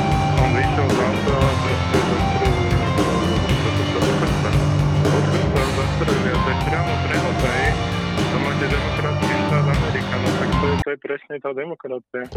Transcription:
0.00 1.39 G2 medium
0.00 1.40 D3 loud
0.00 1.41 G3 loud
0.00 0.75 G5 loud
0.12 0.33 G1 medium
0.12 kick medium
0.12 crash medium
0.38 0.59 G1 loud
0.38 kick loud
0.38 crash medium
0.63 0.85 G1 medium
0.63 kick medium
0.63 crash medium
0.75 1.19 F5 loud
0.89 1.33 G1 loud
0.89 snare loud
0.89 crash medium
1.14 1.27 A#4 medium
1.14 crash medium
1.27 1.65 C5 loud
1.27 kick medium
1.40 1.85 F1 loud
1.40 3.47 F2 loud
1.40 3.48 C3 loud
1.40 3.49 F3 loud
1.40 kick loud
1.40 crash medium
1.65 2.20 A4 medium
1.65 crash medium
1.93 2.37 F1 loud
1.93 snare loud
1.93 crash medium
2.17 2.31 G5 medium
2.17 kick medium
2.17 crash medium
2.32 2.45 G5 loud
2.44 2.67 F1 medium
2.44 2.82 F5 loud
2.44 kick loud
2.44 crash medium
2.70 2.93 F1 medium
2.70 kick medium
2.70 crash medium
2.83 3.21 C5 medium
2.83 snare soft
2.96 3.18 C2 loud
2.96 snare loud
2.96 crash loud
3.22 3.45 F1 medium
3.22 5.01 D5 medium
3.22 crash medium
3.36 kick medium
3.48 3.93 G1 loud
3.48 5.55 G2 loud
3.48 5.56 D3 loud
3.48 5.57 G3 loud
3.48 kick loud
3.48 crash medium
3.76 crash medium
4.01 4.23 G1 loud
4.01 snare loud
4.01 crash medium
4.27 4.49 G1 medium
4.27 kick medium
4.27 crash medium
4.53 4.75 G1 loud
4.53 kick loud
4.53 crash medium
4.79 5.01 G1 medium
4.79 kick medium
4.79 crash medium
4.93 snare soft
5.05 5.49 G1 medium
5.05 snare loud
5.05 crash medium
5.31 snare medium
5.43 floor tom medium
5.56 6.31 G1 loud
5.56 6.34 G2 medium
5.56 6.33 D3 loud
5.56 6.34 G3 loud
5.56 kick loud
5.56 crash loud
5.56 crash medium
5.82 crash medium
6.08 snare loud
6.08 crash medium
6.33 6.59 F2 medium
6.33 6.60 F3 medium
6.33 6.60 C4 medium
6.33 6.60 F4 medium
6.33 6.47 C6 medium
6.33 kick loud
6.33 crash medium
6.47 6.60 A#5 medium
6.61 6.85 G1 medium
6.61 6.82 G2 medium
6.61 6.82 D3 medium
6.61 6.74 G5 medium
6.61 kick medium
6.61 crash medium
6.74 7.50 F5 medium
6.86 7.36 F1 medium
6.86 7.38 F2 medium
6.86 7.38 C3 medium
6.86 7.38 F3 loud
6.86 crash medium
7.14 snare loud
7.14 crash medium
7.38 8.14 A#1 medium
7.38 8.16 A#2 medium
7.38 8.17 F3 medium
7.38 8.17 A#3 medium
7.38 kick loud
7.38 crash loud
7.52 7.67 G5 medium
7.65 7.79 F5 medium
7.65 kick loud
7.65 crash medium
7.80 7.92 D5 medium
7.92 8.18 D5 medium
7.92 crash medium
8.17 8.66 G1 medium
8.17 8.69 G2 medium
8.17 8.69 D3 loud
8.17 8.69 G3 loud
8.17 9.71 D5 medium
8.17 snare loud
8.17 crash medium
8.44 crash medium
8.57 snare soft
8.69 8.95 C2 medium
8.69 8.95 C3 medium
8.69 8.96 G3 medium
8.69 8.96 C4 loud
8.69 kick medium
8.69 crash medium
8.96 9.20 G1 medium
8.96 9.17 G2 medium
8.96 9.17 D3 medium
8.96 crash medium
9.21 9.46 G2 medium
9.21 9.47 G3 loud
9.21 9.47 D4 loud
9.21 9.48 G4 loud
9.21 snare loud
9.21 crash medium
9.48 9.73 G1 medium
9.48 9.69 G2 medium
9.48 9.70 D3 medium
9.48 crash medium
9.74 10.49 G1 loud
9.74 10.52 G2 medium
9.74 10.52 D3 loud
9.74 10.53 G3 loud
9.74 kick loud
9.74 crash medium
10.01 crash medium
10.26 snare loud
10.26 crash medium
10.40 snare soft
10.52 10.77 F2 medium
10.52 10.78 F3 medium
10.52 10.79 C4 loud
10.52 10.79 F4 loud
10.52 10.65 C6 medium
10.52 kick loud
10.52 crash medium
10.65 10.79 A#5 medium
10.79 10.82 G2 medium
10.79 kick medium

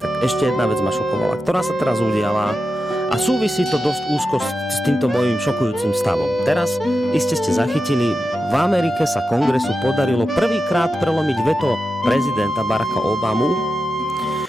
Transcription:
0.00 0.48 D2 medium
0.00 1.57 F#3 medium
0.00 0.92 C4 medium
0.00 0.48 D5 medium
0.27 1.77 F#4 medium
0.48 1.13 D2 medium
0.48 1.18 C5 medium
0.94 1.78 C4 medium
1.15 1.78 D2 medium
1.15 1.42 B4 medium
1.59 2.23 F#3 medium
1.59 2.41 C5 medium
1.79 2.43 D2 medium
1.79 2.45 C4 medium
2.25 4.18 F#3 medium
2.44 3.10 D2 medium
2.44 3.54 C4 medium
2.44 3.06 D5 medium
2.90 4.39 F#4 medium
3.11 3.75 D2 medium
3.11 4.21 F#5 medium
3.56 3.66 A3 soft
3.66 4.41 C4 soft
3.76 4.41 D2 medium
4.19 4.41 F#3 medium
4.19 4.40 A5 medium
4.40 5.06 G2 medium
4.40 5.07 D4 medium
4.40 4.48 C5 medium
4.40 4.46 E5 medium
4.40 5.02 G5 medium
4.84 6.84 B3 soft
5.07 5.73 G2 medium
5.07 6.19 D4 medium
5.07 5.68 D5 medium
5.51 7.06 F4 medium
5.73 6.38 G2 medium
5.73 6.77 B4 medium
6.19 7.03 D4 medium
6.39 7.02 G2 medium
6.80 7.39 B4 medium
6.84 7.47 B3 medium
7.03 7.68 G2 medium
7.03 7.68 D4 medium
7.39 7.63 A4 medium
7.48 9.42 B3 soft
7.67 8.32 G2 medium
7.67 8.78 D4 medium
7.67 8.37 D5 medium
8.10 9.60 F4 medium
8.32 8.96 G2 medium
8.32 9.40 F5 medium
8.78 9.64 D4 medium
8.98 9.60 G2 medium
9.41 9.61 B3 medium
9.41 9.48 E5 medium
9.41 9.49 F#5 medium
9.41 9.61 A5 medium
9.63 10.27 G2 medium
9.63 10.28 D4 medium
9.63 10.12 G5 loud
10.07 12.02 B3 medium
10.28 10.91 G2 medium
10.28 11.36 D4 medium
10.28 10.75 D5 medium
10.73 12.22 F4 medium
10.73 10.97 F5 medium
10.92 11.58 G2 medium
10.92 11.39 G5 loud
11.37 12.22 D4 medium
11.37 11.62 A5 medium
11.59 12.22 G2 medium
11.59 12.02 B5 medium
12.02 12.22 B3 medium
12.02 14.46 C6 loud
12.24 12.88 D2 medium
12.24 12.89 C4 medium
12.69 14.46 F#3 medium
12.89 13.55 D2 medium
12.89 13.98 C4 medium
13.35 14.46 F#4 medium
13.56 14.20 D2 medium
13.99 14.46 C4 medium
14.21 14.46 D2 medium

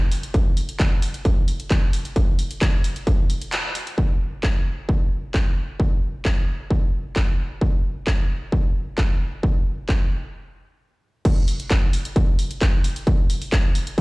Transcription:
0.12 open hi-hat loud
0.23 closed hi-hat medium
0.34 kick loud
0.34 closed hi-hat medium
0.57 open hi-hat loud
0.69 closed hi-hat medium
0.80 kick loud
0.80 clap loud
0.80 closed hi-hat medium
1.02 open hi-hat loud
1.14 closed hi-hat medium
1.25 kick loud
1.25 closed hi-hat medium
1.48 open hi-hat loud
1.60 closed hi-hat medium
1.71 kick loud
1.71 clap loud
1.71 closed hi-hat medium
1.93 open hi-hat loud
2.05 closed hi-hat medium
2.16 kick loud
2.16 closed hi-hat medium
2.39 open hi-hat loud
2.51 closed hi-hat medium
2.61 kick loud
2.61 clap loud
2.61 closed hi-hat medium
2.84 open hi-hat loud
2.96 closed hi-hat medium
3.07 kick loud
3.07 closed hi-hat medium
3.30 open hi-hat loud
3.42 closed hi-hat medium
3.52 clap loud
3.52 closed hi-hat medium
3.75 open hi-hat loud
3.87 closed hi-hat medium
3.98 kick loud
4.43 kick loud
4.43 clap loud
4.89 kick loud
5.34 kick loud
5.34 clap loud
5.80 kick loud
6.25 kick loud
6.25 clap loud
6.70 kick loud
7.16 kick loud
7.16 clap loud
7.61 kick loud
8.07 kick loud
8.07 clap loud
8.52 kick loud
8.98 kick loud
8.98 clap loud
9.43 kick loud
9.89 kick loud
9.89 clap loud
11.25 kick loud
11.25 closed hi-hat medium
11.25 crash loud
11.48 open hi-hat loud
11.60 closed hi-hat medium
11.71 kick loud
11.71 clap loud
11.71 closed hi-hat medium
11.93 open hi-hat loud
12.05 closed hi-hat medium
12.16 kick loud
12.16 closed hi-hat medium
12.39 open hi-hat loud
12.51 closed hi-hat medium
12.61 kick loud
12.61 clap loud
12.61 closed hi-hat medium
12.84 open hi-hat loud
12.96 closed hi-hat medium
13.07 kick loud
13.07 closed hi-hat medium
13.30 open hi-hat loud
13.42 open hi-hat medium
13.52 kick loud
13.52 clap loud
13.52 closed hi-hat medium
13.75 open hi-hat loud
13.87 closed hi-hat medium

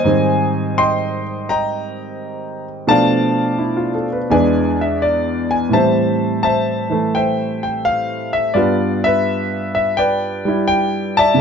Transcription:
0.00 1.22 C5 medium
0.00 0.77 D#5 medium
0.00 0.79 G#5 loud
0.04 2.88 G#2 soft
0.04 2.88 D#3 soft
0.04 2.89 G3 soft
0.04 2.89 C4 medium
0.78 1.49 D#5 medium
0.78 1.49 G5 medium
0.78 1.50 C6 loud
1.49 2.86 D#5 medium
1.49 2.86 G5 medium
1.49 2.64 A#5 medium
2.87 4.30 B2 medium
2.87 4.30 F3 medium
2.87 4.30 A3 medium
2.87 4.30 D4 medium
2.87 4.27 D5 medium
2.87 4.27 F5 medium
2.87 4.04 A5 loud
3.58 3.93 E4 soft
3.77 4.08 F4 soft
3.95 4.16 A4 soft
4.13 4.31 B4 medium
4.30 5.72 E2 medium
4.30 5.70 E3 medium
4.30 5.72 G#3 medium
4.30 5.73 D4 medium
4.30 5.69 B4 medium
4.30 5.01 D5 medium
4.30 4.76 G#5 medium
4.81 5.03 E5 medium
5.02 5.52 D5 medium
5.51 5.73 G#5 medium
5.69 8.54 A2 soft
5.69 6.88 E3 soft
5.69 8.53 G3 soft
5.73 8.57 C4 medium
5.73 6.43 C5 medium
5.73 6.43 E5 medium
5.73 6.41 A5 medium
6.43 7.15 C5 medium
6.43 7.15 E5 medium
6.43 7.16 A5 medium
6.90 8.55 E3 soft
6.90 8.56 A3 medium
7.15 8.53 C5 medium
7.15 8.32 E5 medium
7.15 7.62 G5 medium
7.63 7.85 G5 medium
7.85 8.30 F5 medium
8.33 8.56 E5 medium
8.54 11.38 G2 medium
8.54 10.44 G3 soft
8.54 11.39 B3 medium
8.54 11.39 F4 medium
8.54 9.05 B4 medium
8.54 9.05 D5 medium
9.04 9.97 B4 medium
9.04 9.73 E5 loud
9.75 9.98 E5 medium
9.97 11.36 B4 medium
9.97 11.18 D5 medium
9.97 10.64 G5 medium
10.45 11.38 G3 soft
10.45 11.40 E4 medium
10.68 11.18 G5 loud
11.17 11.41 D5 medium
11.17 11.41 E5 medium
11.17 11.41 A5 loud
11.34 11.41 C3 medium
11.34 11.41 A3 medium

